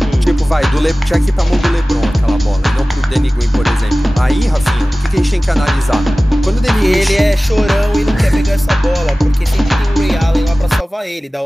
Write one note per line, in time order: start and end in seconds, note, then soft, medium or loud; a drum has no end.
0.01 snare medium
0.01 closed hi-hat soft
0.01 shaker soft
0.12 kick loud
0.12 closed hi-hat medium
0.12 shaker soft
0.26 snare medium
0.26 snare soft
0.26 closed hi-hat medium
0.26 high conga medium
0.26 shaker soft
0.38 0.59 F#1 loud
0.38 closed hi-hat medium
0.38 open hi-hat loud
0.38 shaker medium
0.52 closed hi-hat soft
0.52 shaker soft
0.63 kick loud
0.63 snare loud
0.63 clap loud
0.63 closed hi-hat medium
0.63 shaker medium
0.77 closed hi-hat soft
0.77 closed hi-hat medium
0.77 high conga soft
0.77 shaker soft
0.89 1.10 F#1 medium
0.89 closed hi-hat medium
0.89 open hi-hat loud
0.89 shaker medium
1.02 finger snap medium
1.02 closed hi-hat soft
1.02 shaker soft
1.14 kick loud
1.14 closed hi-hat medium
1.14 high conga medium
1.14 shaker soft
1.27 closed hi-hat medium
1.27 shaker soft
1.39 1.60 F#1 loud
1.39 snare medium
1.39 closed hi-hat medium
1.39 open hi-hat loud
1.39 shaker medium
1.46 snare medium
1.46 closed hi-hat medium
1.53 snare medium
1.53 closed hi-hat soft
1.53 closed hi-hat medium
1.53 high conga soft
1.53 shaker soft
1.59 snare medium
1.59 closed hi-hat medium
1.64 kick loud
1.64 snare loud
1.64 clap loud
1.64 closed hi-hat medium
1.64 shaker soft
1.78 closed hi-hat medium
1.78 shaker soft
1.90 2.11 F#1 loud
1.90 snare medium
1.90 closed hi-hat medium
1.90 open hi-hat medium
1.90 high conga medium
1.90 shaker medium
2.02 snare medium
2.02 closed hi-hat soft
2.02 shaker soft
2.15 kick loud
2.15 closed hi-hat medium
2.15 shaker soft
2.28 snare medium
2.28 snare soft
2.28 closed hi-hat medium
2.28 high conga medium
2.28 shaker soft
2.40 2.61 F#1 loud
2.40 closed hi-hat medium
2.40 open hi-hat loud
2.40 shaker medium
2.54 shaker soft
2.65 kick loud
2.65 snare loud
2.65 clap loud
2.65 closed hi-hat medium
2.65 shaker soft
2.79 closed hi-hat medium
2.79 high conga soft
2.79 shaker soft
2.90 3.12 F#1 medium
2.90 finger snap medium
2.90 closed hi-hat medium
2.90 open hi-hat medium
2.90 shaker medium
3.04 finger snap medium
3.04 closed hi-hat soft
3.04 shaker soft
3.15 kick loud
3.15 closed hi-hat loud
3.15 closed hi-hat medium
3.15 high conga medium
3.15 shaker soft
3.29 closed hi-hat soft
3.29 closed hi-hat medium
3.29 shaker soft
3.41 3.62 F#1 loud
3.41 closed hi-hat medium
3.41 open hi-hat loud
3.41 shaker medium
3.54 snare medium
3.54 closed hi-hat soft
3.54 high conga soft
3.54 shaker soft
3.66 kick loud
3.66 snare loud
3.66 clap loud
3.66 closed hi-hat medium
3.66 shaker soft
3.80 closed hi-hat medium
3.80 shaker soft
3.91 4.12 F#1 loud
3.91 closed hi-hat medium
3.91 open hi-hat medium
3.91 high conga medium
3.91 shaker medium
4.05 snare medium
4.05 closed hi-hat soft
4.05 shaker soft
4.16 kick loud
4.16 closed hi-hat medium
4.16 shaker soft
4.30 snare soft
4.30 snare medium
4.30 closed hi-hat medium
4.30 high conga medium
4.30 shaker soft
4.41 4.63 F#1 loud
4.41 closed hi-hat medium
4.41 open hi-hat loud
4.41 shaker medium
4.54 snare medium
4.54 closed hi-hat soft
4.54 shaker soft
4.67 kick loud
4.67 clap loud
4.67 closed hi-hat medium
4.67 shaker soft
4.80 closed hi-hat medium
4.80 high conga soft
4.80 shaker soft
4.92 5.13 F#1 medium
4.92 open hi-hat medium
4.92 shaker medium
5.06 finger snap medium
5.06 closed hi-hat soft
5.06 closed hi-hat medium
5.06 shaker soft
5.17 kick loud
5.17 closed hi-hat medium
5.17 high conga medium
5.17 shaker soft
5.31 closed hi-hat medium
5.31 shaker soft
5.42 5.64 F#1 loud
5.42 closed hi-hat medium
5.42 open hi-hat loud
5.42 shaker medium
5.56 snare medium
5.56 closed hi-hat soft
5.56 high conga soft
5.56 shaker soft
5.67 kick loud
5.67 snare loud
5.67 clap loud
5.67 closed hi-hat loud
5.67 closed hi-hat medium
5.67 shaker soft
5.81 closed hi-hat medium
5.81 shaker soft
5.93 6.14 F#1 medium
5.93 snare medium
5.93 closed hi-hat medium
5.93 open hi-hat medium
5.93 high conga medium
5.93 shaker medium
6.06 snare medium
6.06 closed hi-hat soft
6.06 shaker soft
6.18 kick loud
6.18 closed hi-hat medium
6.18 shaker soft
6.31 snare medium
6.31 snare soft
6.31 closed hi-hat medium
6.31 high conga medium
6.31 shaker soft
6.43 6.64 F#1 loud
6.43 closed hi-hat medium
6.43 open hi-hat loud
6.43 shaker medium
6.57 shaker soft
6.68 kick loud
6.68 snare loud
6.68 clap loud
6.68 closed hi-hat medium
6.68 shaker soft
6.82 closed hi-hat medium
6.82 high conga soft
6.82 shaker soft
6.94 7.15 F#1 medium
6.94 finger snap medium
6.94 closed hi-hat medium
6.94 open hi-hat medium
6.94 shaker medium
7.07 finger snap medium
7.07 closed hi-hat soft
7.07 shaker soft
7.19 kick loud
7.19 closed hi-hat medium
7.19 high conga medium
7.19 shaker soft
7.32 closed hi-hat soft
7.32 closed hi-hat medium
7.32 shaker soft
7.44 7.65 F#1 loud
7.44 closed hi-hat medium
7.44 open hi-hat loud
7.44 shaker medium
7.58 snare medium
7.58 closed hi-hat soft
7.58 high conga soft
7.58 shaker soft
7.69 kick loud
7.69 snare loud
7.69 clap loud
7.69 closed hi-hat medium
7.69 shaker soft
7.83 closed hi-hat medium
7.83 shaker soft
7.94 8.16 F#1 loud
7.94 closed hi-hat medium
7.94 open hi-hat medium
7.94 high conga medium
7.94 shaker medium
8.08 snare medium
8.08 closed hi-hat soft
8.08 shaker soft
8.20 kick loud
8.20 closed hi-hat medium
8.20 shaker soft
8.33 snare soft
8.33 snare medium
8.33 closed hi-hat medium
8.33 high conga medium
8.33 shaker soft
8.45 8.66 F#1 loud
8.45 closed hi-hat medium
8.45 open hi-hat loud
8.45 shaker medium
8.58 closed hi-hat soft
8.58 shaker soft
8.70 kick loud
8.70 snare loud
8.70 clap loud
8.70 closed hi-hat medium
8.70 shaker soft
8.84 closed hi-hat medium
8.84 closed hi-hat soft
8.84 high conga soft
8.84 shaker soft
8.95 9.17 F#1 medium
8.95 closed hi-hat medium
8.95 open hi-hat loud
8.95 shaker medium
9.09 finger snap medium
9.09 closed hi-hat soft
9.09 shaker soft
9.21 kick loud
9.21 closed hi-hat medium
9.21 high conga medium
9.21 shaker soft
9.34 closed hi-hat medium
9.34 shaker soft
9.46 9.67 F#1 loud
9.46 snare medium
9.46 closed hi-hat medium
9.46 open hi-hat loud
9.46 shaker medium
9.52 snare medium
9.52 closed hi-hat medium
9.58 snare medium
9.58 closed hi-hat medium
9.58 closed hi-hat soft
9.58 high conga soft
9.58 shaker soft
9.65 snare medium
9.65 closed hi-hat medium
9.71 kick loud
9.71 snare loud
9.71 clap loud
9.71 closed hi-hat medium
9.71 shaker soft
9.84 closed hi-hat medium
9.84 shaker soft
9.96 10.17 F#1 loud
9.96 snare medium
9.96 closed hi-hat medium
9.96 open hi-hat loud
9.96 high conga medium
9.96 shaker medium
10.10 snare medium
10.10 closed hi-hat soft
10.10 shaker soft
10.21 kick loud
10.21 closed hi-hat loud
10.21 closed hi-hat medium
10.21 shaker soft
10.35 snare soft
10.35 snare medium
10.35 closed hi-hat medium
10.35 high conga medium
10.35 shaker soft
10.47 10.68 F#1 loud
10.47 closed hi-hat medium
10.47 open hi-hat loud
10.47 shaker medium
10.60 shaker soft
10.71 kick loud
10.71 snare loud
10.71 clap loud
10.71 closed hi-hat medium
10.71 shaker soft